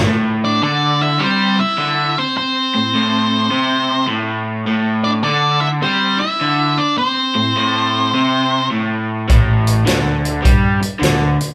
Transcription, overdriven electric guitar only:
X:1
M:4/4
L:1/8
Q:"Swing" 1/4=104
K:Am
V:1 name="Overdriven electric guitar" clef=bass
A,,2 D,2 G, z D, z | z A,, A,,2 C,2 A,,2 | A,,2 D,2 G, z D, z | z A,, A,,2 C,2 A,,2 |
A,,2 D,2 G, z D, z |]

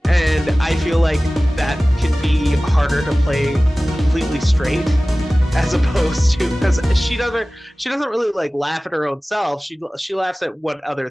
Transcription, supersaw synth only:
X:1
M:4/4
L:1/16
Q:1/4=137
K:Ebm
V:1 name="Supersaw synth"
[Ge] E E [GB] E E [GB] E E z E E [B=d] E E E | [=df] B B [Bd] B B [=DB] B B z B B [Bd] B B B | [Ge] E E [GB] E E [GB] E E z E E [B=d] E E E | [^d^f] =B B [Bd] B B [B=d] B B z B B [^DB] B _B2 |
z16 |]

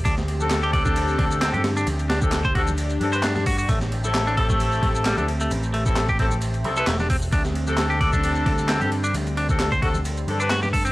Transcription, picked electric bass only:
X:1
M:4/4
L:1/16
Q:"Swing 16ths" 1/4=132
K:Ddor
V:1 name="Picked electric bass" clef=bass
D,,8- D,,2 D,,3 G,,3 | D,,8- D,,2 G,,6 | A,,,8- A,,,2 A,,,3 D,,3 | A,,,8- A,,,2 C,,2 E,,,4 |
D,,8- D,,2 D,,3 G,,3 | D,,8- D,,2 G,,6 |]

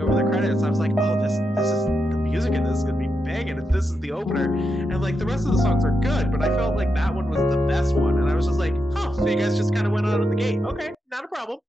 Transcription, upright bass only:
X:1
M:4/4
L:1/8
Q:"Swing" 1/4=66
K:Abmix
V:1 name="Upright bass" clef=bass
A,,4 E,,4 | E,,2- (3E,, D,, =A,,, _A,,,2- (3A,,, C,, =D,, | D,,4 A,,3 z |]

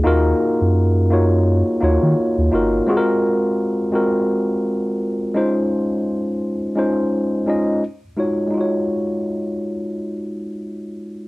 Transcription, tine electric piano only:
X:1
M:4/4
L:1/8
Q:"Swing 16ths" 1/4=85
K:Ebdor
V:1 name="Tine electric piano"
[B,EFGB]2 z [B,EFGd]2 [B,EFGd]2 [B,EFGB] | [A,CFGAB]2 z [A,CFGB]3 z [A,DEFc]- | [A,DEFc]2 z [A,DEFc]2 [A,DEFe] z [A,EFGd] | [A,EFGd]8 |]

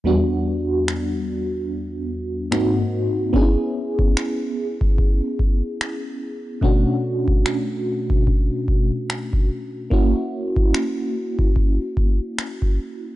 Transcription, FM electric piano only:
X:1
M:4/4
L:1/8
Q:"Swing 16ths" 1/4=73
K:Bm
V:1 name="FM electric piano"
[E,,G,B,DF]6 [^G,,^A,^B,^DF]2 | [B,CDE^G]8 | [B,,A,CDF]8 | [^A,CEF]8 |]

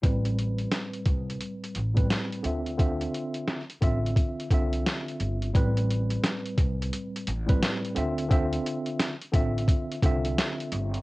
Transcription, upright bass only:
X:1
M:4/4
L:1/8
Q:"Swing 16ths" 1/4=87
K:Ddor
V:1 name="Upright bass" clef=bass
A,,,2 z C,, z A,,, z D,,- | D,, z2 A,,, z C,, z G,,, | A,,,2 z C,, z A,,, z D,,- | D,, z2 A,,, z C,, z G,,, |]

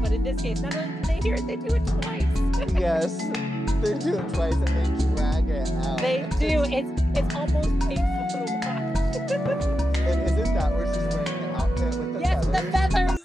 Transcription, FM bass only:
X:1
M:4/4
L:1/16
Q:"Swing 16ths" 1/4=91
K:F#m
V:1 name="FM bass" clef=bass
F,,,4 z2 F,,, z3 C,, F,,, z C,, E,,, z | F,,, z4 z F,,, z4 C,,3 C,, F,,,- | F,,,4 z2 F,,, z3 C,, F,,, z C,, E,,, z | F,,, z4 z F,,, z4 C,,3 C,, F,,,- |
F,,,4 z2 F,,, z3 C,, F,,, z C,, E,,, z |]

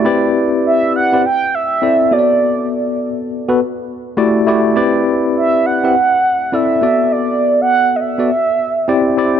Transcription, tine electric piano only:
X:1
M:4/4
L:1/16
Q:"Swing 16ths" 1/4=102
K:Dmix
V:1 name="Tine electric piano"
[CEGBd]4- [CEGBd] z2 [CEGBd] z4 [CEAd] z [B,FA^cd]2- | [B,FA^cd]4 z3 [B,FAB] z4 [A,EFGd] z [A,EFGd] z | [CEGBd]4- [CEGBd] z2 [CEGBe] z4 [CEAd] z [B,FAd]2- | [B,FAd]4 z3 [B,FAd] z4 [CEGd] z [CEGd] z |]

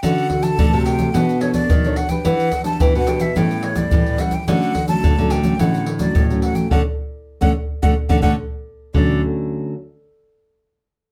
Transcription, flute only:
X:1
M:4/4
L:1/16
Q:1/4=108
K:D
V:1 name="Flute"
f3 a3 g2 f2 c d3 f g | f3 a g f g e g2 c d3 f g | f3 a3 g2 f2 z d3 f g | f z4 f z2 f z f f z4 |
d2 z12 z2 |]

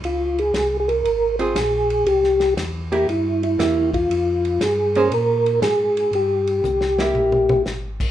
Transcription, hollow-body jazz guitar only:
X:1
M:4/4
L:1/8
Q:"Swing" 1/4=118
K:Cphr
V:1 name="Hollow-body jazz guitar"
z4 z [CFA] z2 | z3 [B,=EG] z2 [B,EG] z | z3 [B,DAc] z4 | z3 [B,=EG]3 z2 |]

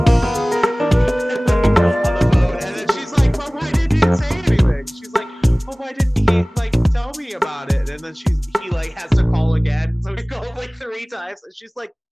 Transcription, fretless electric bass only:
X:1
M:4/4
L:1/16
Q:"Swing 16ths" 1/4=106
K:none
V:1 name="Fretless electric bass" clef=bass
_B,,, z4 z B,,, z4 _A,,, F,, z2 B,,, | _B,,, z4 z B,,, z4 _A,,, F,, z2 B,,, | _B,,, z4 z B,,, z4 _A,,, F,, z2 B,,, | z16 |
_B,,,12 z4 |]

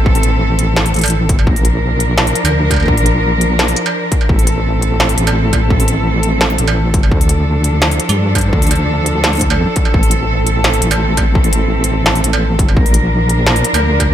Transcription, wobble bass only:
X:1
M:4/4
L:1/16
Q:1/4=170
K:Aphr
V:1 name="Wobble bass" clef=bass
A,,,8- A,,,2 A,,,4 G,,,2 | B,,,8- B,,,2 z D,,4- D,, | B,,,8- B,,,2 z6 | A,,,8- A,,,2 A,,,6- |
A,,,8- A,,,2 A,,,4 G,,,2 | D,,8- D,,2 z G,,4- G,, | D,,12 F,, z3 | A,,,8- A,,,2 A,,,6- |
A,,,8- A,,,2 A,,,4 G,,,2 | B,,,8- B,,,2 z D,,4- D,, |]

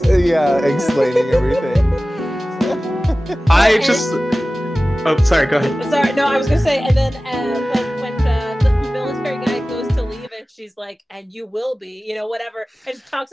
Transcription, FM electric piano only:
X:1
M:4/4
L:1/16
Q:1/4=70
K:A
V:1 name="FM electric piano"
[G,B,DF]2 [G,B,DF] z6 z [G,B,DF] z [G,B,DF] [G,B,DF] z2 | z2 [A,B,EF]8 [A,B,EG] [A,B,EG]2 [A,B,EG]3 | z2 [B,CEG] z6 z [B,CEG] z [B,CEG] [B,CEG] z2 |]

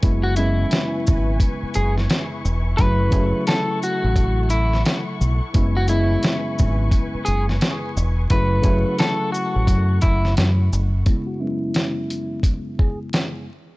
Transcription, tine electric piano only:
X:1
M:4/4
L:1/8
Q:"Swing 16ths" 1/4=87
K:C#phr
V:1 name="Tine electric piano" clef=bass
[F,,C,G,B,E] [F,,C,G,B,E]6 z | [C,F,A,E] [C,F,A,E]6 z | [F,,C,G,B,E] [F,,C,G,B,E]6 z | [C,F,A,E] [C,F,A,E]6 z |
[F,,C,G,B,E] [F,,C,G,B,E]6 z |]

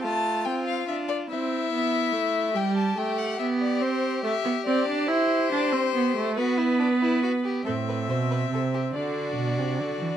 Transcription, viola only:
X:1
M:6/8
L:1/16
Q:3/8=47
K:C
V:1 name="Viola"
A,2 C2 D2 C2 B,2 A,2 | G,2 A,2 B,2 C2 A, B, C D | E2 D C B, A, B,6 | C6 D6 |]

